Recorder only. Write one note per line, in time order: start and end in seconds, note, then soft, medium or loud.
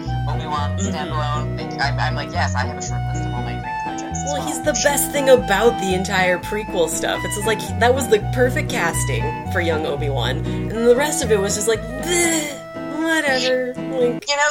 0.07 0.31 G5 loud
0.32 0.40 F#5 medium
0.38 0.47 G5 medium
0.45 0.61 F#5 medium
0.60 0.88 D#5 medium
0.87 1.11 E5 medium
1.11 1.39 D#5 medium
1.11 1.15 E5 medium
1.38 1.63 E5 medium
1.61 1.67 G5 medium
1.66 1.84 F#5 medium
1.84 2.40 E5 loud
2.38 2.67 D#5 medium
2.66 2.88 F#5 loud
2.88 3.65 F#5 loud
3.64 3.90 A5 loud
3.89 4.05 G5 loud
4.05 4.15 G5 medium
4.14 4.41 F#5 loud
4.39 4.66 G5 medium
4.64 4.90 F#5 loud
4.92 5.18 G5 loud
5.16 5.39 A5 loud
5.40 5.94 G5 loud
5.92 6.18 F#5 loud
6.20 6.41 A5 loud
6.42 6.87 A5 medium
7.14 7.40 B5 loud
7.41 7.68 A5 medium
7.67 7.94 F#5 medium
7.67 7.71 G5 medium
7.96 8.02 A5 medium
8.01 8.18 G5 medium
8.22 8.45 F#5 medium
8.93 9.18 B5 loud
9.19 9.43 A5 medium
9.45 9.73 F#5 medium
9.72 9.77 A5 medium
9.76 9.97 G5 medium
9.96 10.22 F#5 medium
10.75 11.05 E5 loud
11.03 11.28 F#5 loud
11.03 11.08 G5 loud
11.26 11.52 D#5 loud
11.50 11.77 E5 medium
11.76 11.81 D#5 medium
11.80 11.91 E5 medium
11.90 12.04 D#5 medium
12.02 12.23 G5 medium
12.23 12.29 F#5 loud
12.49 13.97 E5 loud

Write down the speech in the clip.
Obi Wan Mm-hmm. standalone. Like, I'm, I'm like, yes, I have a short list of all my dream projects. As well, Well, he's the best thing about the entire prequel stuff. It's just like that was the perfect casting for young Obi Wan, and the rest of it was just like, whatever. Like, You know,